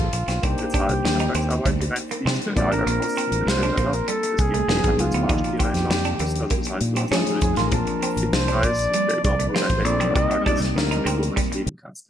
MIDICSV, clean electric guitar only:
0, 0, Header, 1, 3, 480
1, 0, Start_track
1, 0, Key_signature, -2, "major"
1, 0, Tempo, 607287
1, 344, Time_signature, 4, 2, 24, 8
1, 9241, End_track
2, 0, Start_track
2, 0, Title_t, "Clean electric guitar"
2, 0, Program_c, 0, 27
2, 224, Note_on_c, 0, 60, 57
2, 320, Note_off_c, 0, 60, 0
2, 343, Note_on_c, 0, 60, 67
2, 440, Note_off_c, 0, 60, 0
2, 585, Note_on_c, 0, 62, 70
2, 681, Note_off_c, 0, 62, 0
2, 950, Note_on_c, 0, 63, 64
2, 1044, Note_off_c, 0, 63, 0
2, 1069, Note_on_c, 0, 60, 68
2, 1163, Note_off_c, 0, 60, 0
2, 1309, Note_on_c, 0, 55, 76
2, 1404, Note_off_c, 0, 55, 0
2, 1668, Note_on_c, 0, 58, 69
2, 1763, Note_off_c, 0, 58, 0
2, 1788, Note_on_c, 0, 60, 78
2, 1883, Note_off_c, 0, 60, 0
2, 2147, Note_on_c, 0, 62, 59
2, 2243, Note_off_c, 0, 62, 0
2, 2268, Note_on_c, 0, 58, 68
2, 2363, Note_off_c, 0, 58, 0
2, 2508, Note_on_c, 0, 60, 71
2, 2604, Note_off_c, 0, 60, 0
2, 2869, Note_on_c, 0, 62, 61
2, 2964, Note_off_c, 0, 62, 0
2, 2986, Note_on_c, 0, 58, 68
2, 3082, Note_off_c, 0, 58, 0
2, 3225, Note_on_c, 0, 55, 69
2, 3321, Note_off_c, 0, 55, 0
2, 3587, Note_on_c, 0, 57, 68
2, 3683, Note_off_c, 0, 57, 0
2, 3703, Note_on_c, 0, 58, 74
2, 3800, Note_off_c, 0, 58, 0
2, 4066, Note_on_c, 0, 59, 60
2, 4162, Note_off_c, 0, 59, 0
2, 4183, Note_on_c, 0, 63, 67
2, 4280, Note_off_c, 0, 63, 0
2, 4422, Note_on_c, 0, 60, 67
2, 4520, Note_off_c, 0, 60, 0
2, 4783, Note_on_c, 0, 62, 62
2, 4880, Note_off_c, 0, 62, 0
2, 4902, Note_on_c, 0, 58, 65
2, 5000, Note_off_c, 0, 58, 0
2, 5143, Note_on_c, 0, 58, 67
2, 5240, Note_off_c, 0, 58, 0
2, 5507, Note_on_c, 0, 60, 64
2, 5603, Note_off_c, 0, 60, 0
2, 5625, Note_on_c, 0, 61, 77
2, 5721, Note_off_c, 0, 61, 0
2, 5985, Note_on_c, 0, 65, 59
2, 6081, Note_off_c, 0, 65, 0
2, 6107, Note_on_c, 0, 58, 65
2, 6203, Note_off_c, 0, 58, 0
2, 6345, Note_on_c, 0, 60, 72
2, 6441, Note_off_c, 0, 60, 0
2, 6704, Note_on_c, 0, 62, 60
2, 6801, Note_off_c, 0, 62, 0
2, 6827, Note_on_c, 0, 58, 64
2, 6922, Note_off_c, 0, 58, 0
2, 7066, Note_on_c, 0, 55, 73
2, 7162, Note_off_c, 0, 55, 0
2, 7425, Note_on_c, 0, 57, 61
2, 7521, Note_off_c, 0, 57, 0
2, 7545, Note_on_c, 0, 58, 78
2, 7641, Note_off_c, 0, 58, 0
2, 7909, Note_on_c, 0, 60, 60
2, 8003, Note_off_c, 0, 60, 0
2, 8027, Note_on_c, 0, 60, 68
2, 8122, Note_off_c, 0, 60, 0
2, 8268, Note_on_c, 0, 62, 75
2, 8363, Note_off_c, 0, 62, 0
2, 8625, Note_on_c, 0, 63, 64
2, 8721, Note_off_c, 0, 63, 0
2, 8744, Note_on_c, 0, 60, 67
2, 8840, Note_off_c, 0, 60, 0
2, 8981, Note_on_c, 0, 55, 71
2, 9078, Note_off_c, 0, 55, 0
2, 9241, End_track
3, 0, Start_track
3, 0, Title_t, "Muted clean electric guitar strokes"
3, 106, Note_on_c, 9, 29, 40
3, 185, Note_off_c, 9, 29, 0
3, 467, Note_on_c, 9, 29, 37
3, 546, Note_off_c, 9, 29, 0
3, 828, Note_on_c, 9, 29, 41
3, 907, Note_off_c, 9, 29, 0
3, 1427, Note_on_c, 9, 29, 39
3, 1506, Note_off_c, 9, 29, 0
3, 2028, Note_on_c, 9, 29, 38
3, 2107, Note_off_c, 9, 29, 0
3, 2390, Note_on_c, 9, 29, 37
3, 2469, Note_off_c, 9, 29, 0
3, 2746, Note_on_c, 9, 29, 39
3, 2825, Note_off_c, 9, 29, 0
3, 3348, Note_on_c, 9, 29, 38
3, 3427, Note_off_c, 9, 29, 0
3, 3946, Note_on_c, 9, 29, 39
3, 4025, Note_off_c, 9, 29, 0
3, 4303, Note_on_c, 9, 29, 38
3, 4382, Note_off_c, 9, 29, 0
3, 4665, Note_on_c, 9, 29, 37
3, 4744, Note_off_c, 9, 29, 0
3, 5270, Note_on_c, 9, 29, 37
3, 5350, Note_off_c, 9, 29, 0
3, 5865, Note_on_c, 9, 29, 39
3, 5944, Note_off_c, 9, 29, 0
3, 6224, Note_on_c, 9, 29, 39
3, 6303, Note_off_c, 9, 29, 0
3, 6587, Note_on_c, 9, 29, 38
3, 6666, Note_off_c, 9, 29, 0
3, 7185, Note_on_c, 9, 29, 39
3, 7264, Note_off_c, 9, 29, 0
3, 7788, Note_on_c, 9, 29, 41
3, 7867, Note_off_c, 9, 29, 0
3, 8147, Note_on_c, 9, 29, 41
3, 8226, Note_off_c, 9, 29, 0
3, 8508, Note_on_c, 9, 29, 39
3, 8587, Note_off_c, 9, 29, 0
3, 9104, Note_on_c, 9, 29, 38
3, 9184, Note_off_c, 9, 29, 0
3, 9241, End_track
0, 0, End_of_file